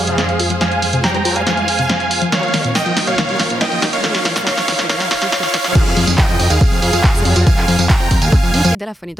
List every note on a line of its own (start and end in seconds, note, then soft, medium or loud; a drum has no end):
0.00 2.29 F2 medium
0.00 2.29 F3 medium
0.00 2.29 G#3 medium
0.00 0.52 G#4 medium
0.00 2.29 G#4 medium
0.00 2.29 C5 medium
0.00 0.52 F5 loud
0.00 riser medium
0.07 0.13 C3 medium
0.07 closed hi-hat medium
0.18 0.27 C4 medium
0.18 snare medium
0.18 closed hi-hat medium
0.29 closed hi-hat soft
0.39 0.48 F4 medium
0.39 open hi-hat medium
0.50 0.54 F3 medium
0.50 closed hi-hat medium
0.61 0.64 F3 medium
0.61 0.97 F5 medium
0.61 0.97 G#5 loud
0.61 snare medium
0.61 closed hi-hat medium
0.72 closed hi-hat soft
0.82 0.86 F3 medium
0.82 open hi-hat loud
0.93 0.99 C3 medium
0.93 closed hi-hat medium
1.04 1.31 G5 medium
1.04 1.31 A#5 loud
1.04 snare medium
1.04 closed hi-hat medium
1.15 1.20 G3 loud
1.15 closed hi-hat soft
1.25 1.34 F4 medium
1.25 open hi-hat loud
1.36 2.24 F5 medium
1.36 2.24 G#5 loud
1.36 closed hi-hat medium
1.47 1.50 F3 medium
1.47 snare medium
1.47 closed hi-hat medium
1.57 1.63 G#3 medium
1.57 closed hi-hat soft
1.68 open hi-hat loud
1.79 1.84 C3 medium
1.79 closed hi-hat medium
1.89 1.98 C4 medium
1.89 snare medium
1.89 closed hi-hat medium
2.00 closed hi-hat soft
2.11 2.19 F4 medium
2.11 open hi-hat loud
2.22 2.25 F3 medium
2.22 closed hi-hat medium
2.32 5.72 D#2 medium
2.32 2.36 D#3 medium
2.32 5.72 D#3 medium
2.32 5.72 A#3 medium
2.32 5.72 F4 medium
2.32 5.72 A#4 loud
2.32 2.69 C#5 medium
2.32 2.69 F5 medium
2.32 snare medium
2.32 closed hi-hat medium
2.43 closed hi-hat soft
2.54 2.57 D#3 medium
2.54 snare medium
2.54 open hi-hat loud
2.64 2.70 A#2 medium
2.64 closed hi-hat medium
2.75 3.02 D#5 medium
2.75 3.02 G5 medium
2.75 snare medium
2.75 closed hi-hat soft
2.86 2.92 F3 loud
2.86 closed hi-hat soft
2.97 3.05 D#4 medium
2.97 snare medium
2.97 open hi-hat loud
3.07 3.16 C#5 medium
3.07 3.16 F5 medium
3.07 closed hi-hat soft
3.18 3.21 D#3 medium
3.18 3.54 C#5 medium
3.18 3.54 F5 loud
3.18 snare medium
3.18 closed hi-hat soft
3.29 closed hi-hat soft
3.39 3.43 D#3 medium
3.39 snare medium
3.39 open hi-hat loud
3.50 3.56 A#2 medium
3.50 closed hi-hat soft
3.61 3.88 D#5 medium
3.61 3.88 G5 medium
3.61 snare medium
3.61 closed hi-hat medium
3.72 3.77 F3 loud
3.72 closed hi-hat soft
3.82 3.91 D#4 medium
3.82 snare medium
3.82 open hi-hat loud
3.93 4.02 C#5 medium
3.93 4.02 F5 medium
3.93 closed hi-hat medium
4.04 4.07 D#3 medium
4.04 4.40 C#5 medium
4.04 4.40 F5 loud
4.04 snare medium
4.04 closed hi-hat soft
4.14 snare medium
4.14 closed hi-hat soft
4.25 4.29 D#3 medium
4.25 snare medium
4.25 open hi-hat loud
4.36 4.42 A#2 medium
4.36 snare medium
4.36 closed hi-hat soft
4.47 4.50 D#3 medium
4.47 4.83 C#5 medium
4.47 4.83 F5 loud
4.47 snare loud
4.47 closed hi-hat medium
4.57 snare medium
4.57 closed hi-hat soft
4.68 4.71 D#3 medium
4.68 snare loud
4.68 open hi-hat loud
4.79 4.84 A#2 medium
4.79 snare medium
4.79 closed hi-hat soft
4.89 4.93 D#3 medium
4.89 5.09 C#5 medium
4.89 5.09 F5 loud
4.89 snare loud
4.89 closed hi-hat medium
4.89 swell medium
5.00 snare medium
5.00 closed hi-hat soft
5.11 5.14 D#3 medium
5.11 5.31 C#5 medium
5.11 5.31 F5 loud
5.11 snare loud
5.11 open hi-hat loud
5.22 snare medium
5.22 closed hi-hat medium
5.32 5.36 D#3 medium
5.32 5.52 C#5 medium
5.32 5.52 F5 loud
5.32 snare loud
5.32 closed hi-hat soft
5.43 snare loud
5.43 closed hi-hat soft
5.54 5.57 D#3 medium
5.54 5.73 C#5 medium
5.54 5.73 F5 loud
5.54 snare loud
5.54 open hi-hat loud
5.64 snare loud
5.64 closed hi-hat medium
5.75 5.81 F3 medium
5.75 6.11 G#4 medium
5.75 kick loud
5.75 closed hi-hat medium
5.75 crash loud
5.75 tambourine medium
5.86 5.94 F2 medium
5.86 closed hi-hat soft
5.86 tambourine soft
5.97 6.05 F2 loud
5.97 6.00 F3 loud
5.97 open hi-hat loud
6.07 6.16 F2 medium
6.07 6.11 F3 loud
6.07 closed hi-hat medium
6.07 tambourine medium
6.18 6.45 D#5 medium
6.18 6.45 G5 loud
6.18 kick loud
6.18 clap loud
6.18 closed hi-hat medium
6.18 tambourine medium
6.29 6.37 F2 medium
6.29 6.34 F3 medium
6.29 closed hi-hat soft
6.29 tambourine soft
6.39 6.48 F2 loud
6.39 6.45 C4 medium
6.39 open hi-hat loud
6.50 6.59 D#2 loud
6.50 7.38 G#4 medium
6.50 7.38 F5 loud
6.50 closed hi-hat medium
6.50 tambourine medium
6.61 6.67 C4 medium
6.61 kick loud
6.61 closed hi-hat medium
6.61 tambourine soft
6.72 6.80 F2 medium
6.72 6.80 F3 medium
6.72 closed hi-hat soft
6.72 tambourine soft
6.82 6.91 F2 loud
6.82 open hi-hat loud
6.93 7.02 F2 medium
6.93 6.96 F3 loud
6.93 closed hi-hat medium
6.93 tambourine medium
7.04 7.07 F4 loud
7.04 kick loud
7.04 clap loud
7.04 closed hi-hat medium
7.04 tambourine medium
7.14 7.23 F2 medium
7.14 closed hi-hat soft
7.14 tambourine soft
7.25 7.34 F2 loud
7.25 7.31 C4 medium
7.25 open hi-hat medium
7.36 7.44 F2 medium
7.36 7.39 F4 medium
7.36 closed hi-hat medium
7.36 tambourine medium
7.47 7.52 F3 medium
7.47 7.83 F5 medium
7.47 7.83 G#5 loud
7.47 kick loud
7.47 closed hi-hat medium
7.47 tambourine soft
7.57 7.66 F2 medium
7.57 clap soft
7.57 closed hi-hat soft
7.57 tambourine soft
7.68 7.77 F2 loud
7.68 7.71 F3 loud
7.68 open hi-hat loud
7.79 7.87 F2 medium
7.79 7.82 F3 loud
7.79 closed hi-hat medium
7.79 tambourine medium
7.89 8.17 G5 medium
7.89 8.17 A#5 loud
7.89 kick loud
7.89 clap loud
7.89 closed hi-hat medium
8.00 8.09 F2 medium
8.00 8.06 F3 medium
8.00 closed hi-hat soft
8.00 tambourine soft
8.11 8.19 F2 loud
8.11 8.17 C4 medium
8.11 kick medium
8.11 open hi-hat loud
8.22 8.30 D#2 loud
8.22 8.75 F5 medium
8.22 8.75 G#5 loud
8.22 closed hi-hat medium
8.22 tambourine medium
8.32 8.38 C4 medium
8.32 kick loud
8.32 closed hi-hat medium
8.32 tambourine soft
8.43 8.52 F2 medium
8.43 8.52 F3 medium
8.43 closed hi-hat soft
8.43 tambourine soft
8.54 8.62 F2 loud
8.54 open hi-hat loud
8.65 8.73 F2 medium
8.65 8.68 F3 loud
8.65 closed hi-hat medium
8.65 tambourine medium